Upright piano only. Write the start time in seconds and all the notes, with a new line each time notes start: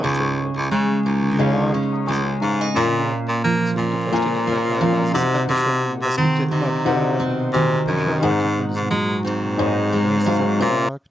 Already playing: D#4 G#4 C#5 G#5
1.39 D#4 G#4 C#5 F5
1.92 A#5 D#6
2.07 G#5 C#6
2.41 F5 A#5
2.60 D#5 G#5
2.74 C#4 F4 A#4 F5
4.12 C#4 F4 A#4 G#5
4.80 C#4 F4 A#4 F5
5.13 D#4 F#4 C5 F#5
6.84 D#4 F#4 C5 F#5
7.53 D#4 F#4 C5 G#5
8.21 D#4 G#4 C5 F#5
9.58 D#4 G#4 C5 C#5
9.66 D#5
10.26 D#4 G#4 C5 F5
10.60 C#4 A#4 C5 F5